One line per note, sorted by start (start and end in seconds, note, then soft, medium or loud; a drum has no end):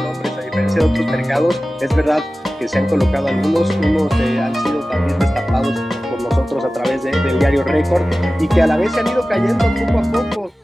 0.00 1.89 A#3 medium
0.00 0.80 C4 medium
0.00 0.25 D#4 medium
0.00 1.07 G4 medium
0.00 4.11 D#6 medium
0.14 cabasa medium
0.24 0.79 D#4 medium
0.24 cross-stick medium
0.24 cabasa medium
0.41 cabasa soft
0.52 0.82 G2 medium
0.52 1.34 C5 medium
0.52 claves medium
0.68 cabasa medium
0.80 0.92 A#2 medium
0.80 1.62 D#4 medium
0.80 kick loud
0.80 cabasa medium
0.95 cabasa soft
0.95 claves medium
1.08 1.19 C3 medium
1.08 2.16 G4 medium
1.24 cabasa medium
1.35 2.72 C5 medium
1.35 cabasa medium
1.50 cross-stick medium
1.50 cabasa soft
1.63 2.44 D#4 medium
1.79 cabasa medium
1.90 4.09 A#3 medium
1.90 kick loud
1.90 cabasa medium
2.07 cabasa soft
2.18 3.28 G4 medium
2.34 cabasa medium
2.45 2.99 D#4 medium
2.45 cross-stick medium
2.45 cabasa medium
2.61 cabasa soft
2.73 2.94 G2 medium
2.73 3.54 C5 medium
2.73 claves medium
2.88 cabasa medium
3.00 3.82 D#4 medium
3.00 kick loud
3.00 cabasa medium
3.16 cabasa soft
3.27 3.55 G2 medium
3.27 3.43 F4 medium
3.27 claves medium
3.43 4.17 G4 soft
3.43 cabasa medium
3.55 4.06 G2 medium
3.55 4.17 C5 medium
3.55 cabasa medium
3.70 cross-stick medium
3.70 cabasa medium
3.83 4.17 D#4 medium
3.83 kick medium
3.83 claves medium
3.99 cabasa medium
4.11 4.22 A#2 loud
4.11 6.29 A#3 medium
4.11 4.54 C#5 medium
4.11 kick loud
4.11 crash medium
4.11 cabasa medium
4.26 cabasa soft
4.38 5.47 F4 medium
4.54 5.23 D#5 loud
4.54 cabasa medium
4.65 5.19 C#4 medium
4.65 cross-stick medium
4.65 cabasa medium
4.81 cabasa soft
4.92 5.22 F2 medium
4.92 5.75 A#4 medium
4.92 claves medium
5.09 cabasa medium
5.20 5.32 G#2 medium
5.20 6.02 C#4 medium
5.20 5.65 F5 loud
5.20 kick loud
5.20 cabasa medium
5.36 cabasa medium
5.36 claves medium
5.48 5.60 A#2 medium
5.48 6.57 F4 medium
5.48 kick medium
5.64 6.03 C#5 medium
5.64 cabasa medium
5.76 7.13 A#4 medium
5.76 cabasa medium
5.91 cross-stick medium
5.91 cabasa soft
6.03 6.85 C#4 medium
6.03 6.82 A#4 medium
6.19 cabasa medium
6.31 8.50 A#3 medium
6.31 kick loud
6.31 cabasa medium
6.48 cabasa medium
6.58 7.67 F4 medium
6.74 cabasa medium
6.85 7.40 C#4 medium
6.85 cross-stick medium
6.85 cabasa medium
7.01 cabasa soft
7.13 7.34 F2 medium
7.13 8.19 A#4 loud
7.13 7.95 A#4 medium
7.13 claves medium
7.29 cabasa medium
7.41 8.22 C#4 medium
7.41 kick loud
7.41 cabasa medium
7.56 cabasa medium
7.68 8.46 F2 medium
7.68 8.57 F4 medium
7.68 claves medium
7.84 cabasa medium
7.95 9.32 A#4 medium
7.95 cabasa medium
8.12 cross-stick medium
8.12 cabasa medium
8.23 8.57 C#4 medium
8.23 claves medium
8.39 cabasa medium
8.50 8.62 D#2 medium
8.50 10.37 G#3 medium
8.50 8.84 C#5 medium
8.50 kick loud
8.50 cabasa medium
8.67 cabasa medium
8.78 9.87 D#4 medium
8.86 8.94 F5 medium
8.93 9.57 D#5 medium
8.93 cabasa medium
9.05 9.59 A#3 medium
9.05 cross-stick medium
9.05 cabasa medium
9.21 cabasa medium
9.33 9.62 A#2 medium
9.33 10.15 G#4 medium
9.33 claves medium
9.49 cabasa medium
9.60 9.72 C#2 loud
9.60 10.37 A#3 medium
9.60 10.17 F5 loud
9.60 kick loud
9.60 cabasa medium
9.76 cabasa medium
9.76 claves medium
9.88 10.00 D#2 medium
9.88 10.37 D#4 medium
9.88 kick medium
10.04 cabasa medium
10.14 10.37 G#4 medium
10.14 10.37 D#5 loud
10.14 cabasa medium
10.32 cross-stick medium
10.32 cabasa soft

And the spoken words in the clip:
nombres, a diferencia de otros mercados. Es verdad que se han colocado algunos, unos eh, han sido también destapados por nosotros a través del diario Record y que a la vez se han ido cayendo poco a poco.